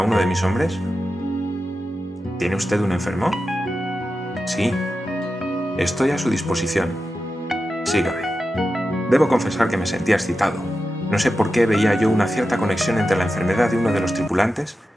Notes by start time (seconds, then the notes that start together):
Already playing: F#2 F#3 A#3 C#4 F#5
0.12 F#2 G#4 A#4 A#5
0.49 F#3
0.85 A#3
1.19 C#4
2.25 B2 F#3 C#4 D#4 B4
2.60 F#3
2.95 D#4
3.32 C#4 B5
3.48 G#5
3.66 F#4 F#5
4.00 D#4
4.35 B2 D#5
4.71 F#3 C#5
5.06 C#4 D#5
5.22 D#4
5.41 C#4 D#5
5.75 C#3
6.10 D#3
6.44 E3 B3 G#4
6.79 B3
7.15 G#4
7.51 E4 F#5
7.70 E5
7.87 G#4 F#5
8.05 E5
8.21 G#4 F#5
8.40 E5
8.54 B2 F#3 A#3 C#4 A#4 C#5 F#5
8.75 E5
8.90 F#3 C#5
9.26 C#4
9.61 A#3
9.96 B2
10.31 C#3
10.64 D#3
10.69 D#4
11.00 F#3
11.38 D#4
11.74 C#4 F#5
12.09 F#4
12.43 C#4 E5
12.62 D#4
12.79 D#3 D#5
12.99 F#5
13.14 F#3 D#5
13.47 D#4
13.53 C#5
13.84 C#4 D#5
14.19 D#3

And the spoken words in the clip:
uno de mis hombres? ¿Tiene usted un enfermo? Sí. Estoy a su disposición. Sígame. Debo confesar que me sentía excitado, no sé por qué veía yo una cierta conexión entre la enfermedad de uno de los tripulantes